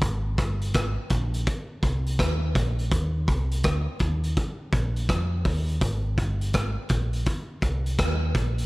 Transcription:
0.02 G#1, kick, closed hi-hat
0.38 G1, kick, cross-stick, closed hi-hat
0.61 closed hi-hat
0.74 G#1, kick, cross-stick, closed hi-hat
1.09 A#1, kick, closed hi-hat
1.34 closed hi-hat
1.46 kick, closed hi-hat
1.83 C2, kick, closed hi-hat
2.06 closed hi-hat
2.19 D#2, kick, cross-stick, closed hi-hat
2.55 A#1, kick, closed hi-hat
2.79 closed hi-hat
2.92 D#2, kick, closed hi-hat
3.28 C2, kick, closed hi-hat
3.51 closed hi-hat
3.63 D2, kick, cross-stick, closed hi-hat
3.99 D#2, kick, closed hi-hat
4.23 closed hi-hat
4.36 kick, closed hi-hat
4.73 A#1, kick, closed hi-hat
4.96 closed hi-hat
5.09 F2, kick, cross-stick, closed hi-hat
5.45 D#2, kick, open hi-hat
5.68 closed hi-hat
5.81 G#1, kick, closed hi-hat
6.18 G1, kick, closed hi-hat
6.41 closed hi-hat
6.53 G#1, kick, cross-stick, closed hi-hat
6.89 A#1, kick, closed hi-hat
7.13 closed hi-hat
7.26 kick, closed hi-hat
7.62 C2, kick, closed hi-hat
7.86 closed hi-hat
7.98 D#2, kick, cross-stick, closed hi-hat
8.34 A#1, kick, closed hi-hat
8.58 closed hi-hat

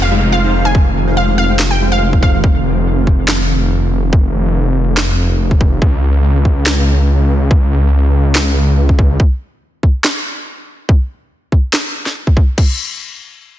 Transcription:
Already playing: F1 D#3 G#3 C4 F4, downlifter
0.02 F5
0.11 G#3 D#4 F4 C5 F5
0.32 F5
0.44 G#3 D#4 F4 C5 F5
0.65 G#5
0.75 G#3 D#4 F4 C5 F5, kick
1.07 G#3 D#4 F4 C5 F5
1.17 F5
1.38 F5
1.50 G#3 D#4 F4 C5 G5
1.59 snare, clap
1.71 G5
1.80 G#3 D#4 F4 C5 F5
1.92 F5
2.13 G#3 D#4 F4 C5 F5, kick
2.23 F5, kick
2.44 kick
3.07 kick
3.28 snare, clap
4.13 kick
4.97 snare, clap
5.51 kick
5.61 kick
5.82 C#2, kick
6.45 kick
6.66 snare, clap
7.51 kick
8.35 snare, clap
8.89 kick
8.99 kick
9.20 kick
9.83 kick
10.04 snare, clap
10.89 kick
11.52 kick
11.73 snare, clap
12.06 snare
12.27 kick
12.37 kick
12.58 kick, crash

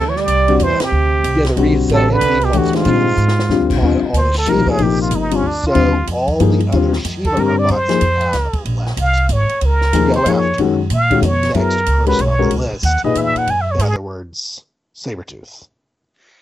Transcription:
Already playing: D2 A4
0.08 E3 C#5
0.16 G3 D5, snare
0.27 C2, hi-hat pedal, ride
0.48 D3 G3 C4 F#4, ride
0.59 E2 E3 C5, hi-hat pedal, ride
0.80 C3 G4, muted upright bass stroke, snare, ride
0.92 D2
1.23 C2, hi-hat pedal, ride
1.45 snare, ride
1.56 B1 D3 G3 C4 F#4, ride
1.88 A1 C3, ride
1.93 A4
2.11 D3 B4
2.21 C2, hi-hat pedal, ride
2.41 B2 G4, ride
2.53 D2 A2 E3 A3 D4 G4, hi-hat pedal, ride
2.57 F#4
2.64 snare
2.73 G#2 F4, snare, ride
2.85 A#2 D3 G3 C4 F4, ride
3.17 G#2, hi-hat pedal
3.28 snare
3.39 snare
3.49 F2 D3 G3 C4 F4, snare
3.61 D2
3.70 A#1, kick, crash
3.82 D#2 D3 G3 C4 F4
4.02 muted upright bass stroke
4.13 D2, hi-hat pedal, ride
4.17 C5
4.34 A4, snare, ride
4.46 C2 C3 F3 A#3 D#4 A#4, hi-hat pedal, ride
4.56 A#1
4.67 G1 G#4, kick
4.78 A#1 C3 F3 A#3 D#4, ride
4.83 G4
5.02 F4
5.10 G1, hi-hat pedal, ride
5.15 D#4
5.31 D3 G3 C4 F4, ride
5.36 C#4
5.43 D2
5.47 D4
5.64 F4, kick
5.74 D#2 D3 G3 C4 F4, ride
6.07 F2, hi-hat pedal, ride
6.28 kick, ride
6.40 G2 F3 A#3 D#4 G#4, hi-hat pedal, ride
6.60 ride
6.72 D#2 D3 G3 C4 F4, ride
6.93 snare
7.05 F2, hi-hat pedal, ride
7.25 A4, kick, ride
7.36 G2 D3 G3 C4 G4 A#4, ride
7.59 D5
7.68 F#2 C5, ride
7.88 F3 A#3 D#4 G#4, snare, ride
8.01 F2, hi-hat pedal, ride
8.21 ride
8.33 C#2, snare, hi-hat pedal, ride
8.53 muted upright bass stroke, kick, ride
8.65 A#1, ride
8.86 snare
8.97 C2, hi-hat pedal, ride
9.01 F5
9.17 ride
9.29 G#1 C#5, hi-hat pedal, ride
9.49 ride
9.61 C#2, ride
9.65 A#4
9.81 snare
9.93 D#2 F3 A#3 D#4 G#4, hi-hat pedal, ride
10.13 C5, ride
10.25 F2 F3 A#3 D#4 G#4, hi-hat pedal, ride
10.29 C#5
10.58 F#2 D#3 G#3 C#4 F#4, ride
10.90 A#2, hi-hat pedal, ride
10.94 F5
11.10 D#3 G#3 C#4 F#4, kick, ride
11.22 F2 C#5, hi-hat pedal, ride
11.43 snare, ride
11.54 F#2 F#3 B3 E4 G#4 A#4, ride
11.86 C#2, hi-hat pedal, ride
12.06 G#3 C#4 F#4 A#4 B4, ride
12.19 B1 C#5, hi-hat pedal, ride
12.38 G#3 C#4 F#4 A#4
12.51 C#2, ride
12.72 muted upright bass stroke
12.83 D#2 F#5, ride
13.03 A#2 D#4 G#4 B4 D#5, muted upright bass stroke
13.15 E2 E5, hi-hat pedal, ride
13.35 F#5, muted upright bass stroke, ride
13.47 F#2 G#5, ride
13.62 E5
13.72 C#5
13.78 G#2 G#4, hi-hat pedal, ride

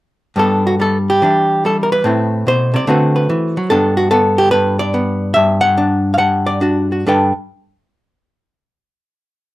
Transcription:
0.36 G2 G3 B3 D4 A4
0.67 F#4
0.80 G3 A4
1.10 G4
1.22 E3 G3 D4 E4
1.65 G3 A4
1.83 A#4
1.92 B4
2.04 A2 A3 C4 E4
2.47 B2 C5
2.74 C3 D5
2.87 D3 A3 C4 F#4 B4
3.16 B4
3.29 E3
3.57 F#3
3.70 G2 B3 D4 A4
3.97 F#4
4.11 B3 A4
4.38 G4
4.51 G2 B4
4.79 D5
4.94 B3
5.34 G2 E5
5.61 F#5
5.78 D4
6.14 F5
6.18 G2 F#5
6.46 D5
6.61 D4 F#4
6.92 F#4
7.07 G2 D4 A4 B4 G5

